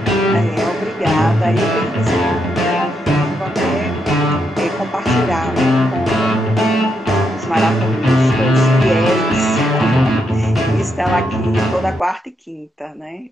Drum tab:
CC |x---x---x---x---|x---x---x---x---|x---x---x---x---|x---x---x---x---|
SD |o---o---o---o---|o---o---o---o---|o---o---o---o---|o---o---o---o---|
T2 |----------------|----------------|----------------|----------------|
FT |----------------|----------------|----------------|----------------|
BD |o-------o-------|o-------o-------|o-------o-------|o-------o-------|

CC |x---x---x-------|----------------|
SD |o---o---o---o---|----o-------o---|
T2 |--------------o-|----------------|
FT |---------------o|o-o-o-o-o-o-o-o-|
BD |o-o---o---o-----|o-------o-------|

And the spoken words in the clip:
É, obrigada. Eu tenho recebido muitos elogios. Eu vou até é, compartilhar, né, com os maratonistas fiéis que estão aqui toda quarta e quinta, né?